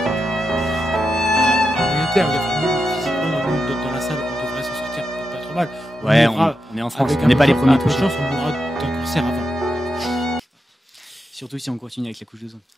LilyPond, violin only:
\new Staff \with { instrumentName = "Violin" } { \time 4/4 \key b \phrygian \tempo 4 = 70 e''4 a''4 fis''4. e''8 | dis''2. r4 | b'4 e''8 fis''16 e''16 dis''4. fis''8 | }